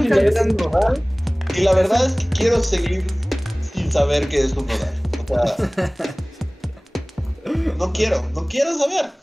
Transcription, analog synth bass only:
0.13 0.69 D#2 loud
0.73 1.02 A#1 loud
1.04 1.16 C2 medium
1.18 1.60 D#2 loud
1.64 1.71 C2 medium
1.72 1.84 F2 loud
1.95 2.51 F2 loud
2.55 2.84 A1 loud
2.86 3.24 C#2 medium
3.23 3.30 A2 medium
3.32 3.43 C#2 medium
3.46 3.53 A2 loud
3.54 3.66 D2 loud
3.77 4.33 D2 loud
4.37 4.66 A1 loud
4.68 4.80 C2 medium
4.82 5.24 D2 medium
5.28 5.35 C2 medium
7.18 7.33 D2 medium
7.55 8.50 D2 medium

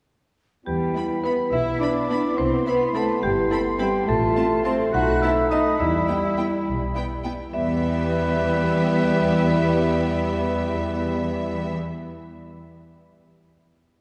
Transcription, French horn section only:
0.65 4.03 B3 soft
0.65 4.03 E4 soft
4.07 5.76 A3 medium
4.07 4.91 F4 soft
4.92 5.77 D#4 medium
5.79 7.24 G3 soft
5.79 7.24 E4 soft
7.55 11.73 G3 medium
7.55 11.73 E4 medium

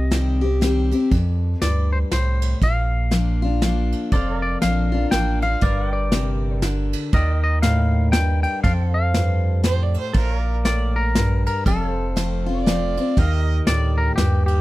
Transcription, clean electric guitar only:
0.00 0.58 D#5 medium
1.62 1.90 D5 medium
1.93 1.98 C5 medium
2.13 2.59 C5 medium
2.63 3.89 F5 medium
4.12 4.41 D5 medium
4.42 4.61 D5 medium
4.62 5.11 F5 medium
5.11 5.42 G5 medium
5.43 5.63 F5 medium
5.62 5.91 D5 medium
5.93 6.59 D5 medium
7.14 7.42 D#5 medium
7.44 7.62 D#5 medium
7.62 8.12 F5 medium
8.12 8.42 G5 medium
8.43 8.63 G5 loud
8.64 8.72 F5 medium
8.94 9.61 F5 medium
10.65 10.97 D5 medium
10.96 11.46 A#4 medium
11.47 11.65 A#4 medium
11.68 12.63 A4 medium
13.67 13.98 D5 loud
13.98 14.15 A#4 medium
14.16 14.45 G4 medium
14.46 14.60 G4 medium

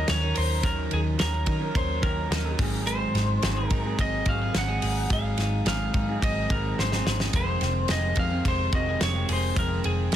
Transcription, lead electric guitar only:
0.10 0.35 C#5 loud
0.37 0.66 C5 medium
0.65 0.93 A#4 loud
0.94 1.01 G#4 medium
1.20 1.77 A#4 medium
1.77 2.05 C5 medium
2.03 2.55 A#4 medium
2.87 3.67 C5 loud
3.67 4.00 A#4 loud
4.01 4.28 D#5 loud
4.29 4.56 F5 loud
4.58 5.12 F#5 loud
5.13 5.67 F5 loud
5.68 6.19 F5 loud
6.24 6.51 D#5 medium
6.52 6.79 A#4 medium
6.80 7.18 C5 loud
7.36 7.91 C5 loud
7.91 8.19 D#5 loud
8.19 8.47 F5 medium
8.48 8.72 C5 medium
8.75 9.00 D#5 medium
9.03 9.28 C#5 medium
9.33 9.59 C5 medium
9.59 9.85 A#4 medium
9.85 10.13 G#4 medium

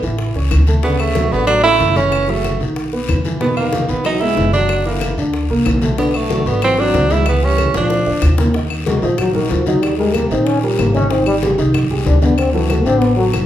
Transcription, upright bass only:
0.03 0.33 A1 medium
0.35 0.50 C#2 medium
0.51 1.26 D2 medium
1.31 1.76 A1 medium
1.80 2.55 F#1 medium
2.60 3.05 B1 medium
3.09 3.83 E2 medium
3.88 4.34 B1 medium
4.37 5.12 F#1 medium
5.18 5.47 D2 medium
5.50 5.65 C2 medium
5.66 6.40 B1 medium
6.46 6.91 G#1 medium
6.94 7.69 C#2 medium
7.74 8.04 A#1 medium
8.06 8.21 D2 medium
8.22 8.97 D#2 medium
9.02 9.47 A#1 medium
9.51 10.25 D#2 medium
10.31 10.75 A#1 medium
10.79 11.53 G#1 medium
11.58 12.03 C2 medium
12.06 12.80 D2 medium
12.85 13.30 A1 medium
13.33 13.46 E1 medium

